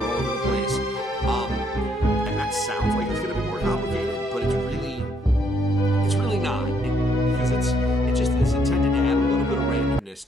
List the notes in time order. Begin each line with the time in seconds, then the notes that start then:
Already playing: G4 A4 C5 D6
0.18 C2 G3 C4 G4
0.44 C2 G3 C6
0.70 C2 G3 D#4
0.97 A4 G5
1.21 C2 G3 G4
1.49 C2 G3 D#4 A4
1.75 C2 G3 C4 G#4
2.01 G#1 G#3 B3 G#4 B4 G#5, taiko
2.27 G#1 B3 D#4
2.54 B4
2.81 G#1 G#3 B3, taiko
3.08 G#1 B3 D#4 A#4 D#5
3.34 G#1 B3 G#4
3.61 E1 G3 B3 G4 E5
3.90 E1 B3 E4
4.44 E1 G3 B3
4.70 E1 B3 E4
4.99 E1 B3
5.24 G1 G2 D4 B4 D5 G5, taiko
5.79 B4
6.05 G4
6.31 B3
6.50 C4
6.67 D4
6.82 B1 B2 D#4 F#4 D#5
6.86 F#5
7.11 B4
7.36 B3
7.90 A4
8.39 C#2 C#3 G#4 C#5 E5, taiko
8.43 C#4
8.95 A#4
9.21 B4
9.46 A#3 A#4
9.67 B3
9.82 C#4